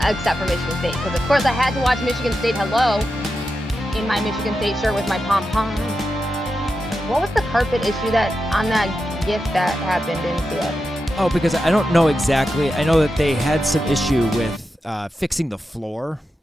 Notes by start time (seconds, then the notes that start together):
0.01 F1 F2 C3 F3 A3 C4 C5 F5 A5, kick, ride, tambourine
0.06 E4
0.24 F1 C3 F3, ride, tambourine
0.47 F1 F2 C3 F3 A3 C4, kick, snare, ride, tambourine
0.52 E4
0.70 C3 F3, ride, tambourine
0.84 tambourine
0.93 F1 E5, ride
1.16 C3 F3 C4 E4, kick, ride, tambourine
1.21 F3
1.39 F1 F2 C3 F3 A3 C4 E4 G5, snare, ride, tambourine
1.63 C#2 A3, ride
1.76 tambourine
1.85 D2 D3 A3 C4 D4 C5 F5, kick, ride, tambourine
1.99 tambourine
2.07 C2 A3 D4, ride, tambourine
2.31 D2 D3 A3 C4 D4, kick, snare, ride, tambourine
2.36 F4
2.45 tambourine
2.54 A3 D4, ride, tambourine
2.67 tambourine
2.78 D2, ride
2.90 tambourine
3.00 C2 D3 A3 C4 D4 F4, kick, ride, tambourine
3.13 tambourine
3.23 D2 D3 A3 C4 D4 F4, snare, ride, tambourine
3.36 tambourine
3.47 D2, ride, tambourine
3.59 tambourine
3.68 C2 C3 G3 A3 C4 D#4 C5 A5, kick, closed hi-hat
3.73 C4 D#4
3.93 C2, kick, closed hi-hat
4.07 B3
4.14 C2 C3 G3 C4, snare, closed hi-hat
4.19 C4
4.37 C2, snare, closed hi-hat
4.53 D#4
4.60 C2 C3 G3 C4 G4, closed hi-hat
4.85 C2, kick, closed hi-hat
4.97 F4, closed hi-hat
5.07 C2, snare, closed hi-hat
5.30 F2 G3 C4 D#4, closed hi-hat
5.42 closed hi-hat
5.53 G1 G2 D3 G3 C4 D4 E4 G5, kick, closed hi-hat
5.77 G2 D4, kick, closed hi-hat
5.88 closed hi-hat
5.98 G1 G2 D3 G3, snare, closed hi-hat
6.22 closed hi-hat
6.34 closed hi-hat
6.45 G1 G2 D3 G3 C4, closed hi-hat
6.68 G1 E4, kick, closed hi-hat
6.80 closed hi-hat
6.91 G1 D4, snare, closed hi-hat
7.13 G1 D3 G3, closed hi-hat
7.26 closed hi-hat
7.35 F1 F2 C3 F3 A3 C4 E5 A5, kick, closed hi-hat
7.40 C4 E4
7.60 F1, kick, closed hi-hat
7.74 B3
7.83 F1 F2 C3 F3 C4, snare, closed hi-hat
8.06 F1, closed hi-hat
8.19 E4
8.29 F1 F2 C3 F3 G4, closed hi-hat
8.52 F1, kick, closed hi-hat
8.64 F4, closed hi-hat
8.75 F1, snare, closed hi-hat
8.98 C2 C3 F3 D4, closed hi-hat
9.10 closed hi-hat
9.21 D2 D3 A3 C4 D4 E4 D5 C6, kick, closed hi-hat
9.45 D3 D4, kick, closed hi-hat
9.56 closed hi-hat
9.67 D2 D3 A3, snare, closed hi-hat
9.72 D4
9.91 D4, closed hi-hat
10.03 closed hi-hat
10.14 D2 D3 A3 C4 D4, closed hi-hat
10.38 D2 E4, kick, closed hi-hat
10.50 closed hi-hat
10.62 D2 D4, snare, closed hi-hat
10.84 D2 A3 D4, closed hi-hat
10.96 closed hi-hat
11.07 C2 C3 G3 A3 C4 D#4 A4 D#5, kick, closed hi-hat
11.31 C2, kick, closed hi-hat
11.44 B3
11.53 C2 C3 G3 C4, snare, closed hi-hat, tambourine
11.77 C2, closed hi-hat
11.90 D#4
11.99 C2 C3 G3 C4 G4, closed hi-hat
12.24 C2, kick, closed hi-hat
12.36 F4, closed hi-hat
12.46 C2, snare, closed hi-hat, tambourine
12.69 F2 G3 C4 D#4, closed hi-hat
12.82 closed hi-hat
12.92 G1 G2 D3 G3 C4 D4 E4 G4 D5, kick, closed hi-hat
13.16 G2 D4, kick, closed hi-hat
13.28 closed hi-hat
13.39 G1 G2 D3 G3, snare, closed hi-hat, tambourine
13.63 snare, closed hi-hat
13.75 closed hi-hat
13.85 G1 G2 D3 G3 C4, closed hi-hat
14.09 G1 E4, kick, closed hi-hat
14.21 closed hi-hat
14.32 G1 D4, snare, closed hi-hat, tambourine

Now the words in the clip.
except for Michigan State, because of course I had to watch Michigan State. Hello, in my Michigan State shirt with my pom pom what was the carpet issue that on that gift that happened in Seattle? Oh, because I don't know exactly. I know that they had some issue with uh, fixing the floor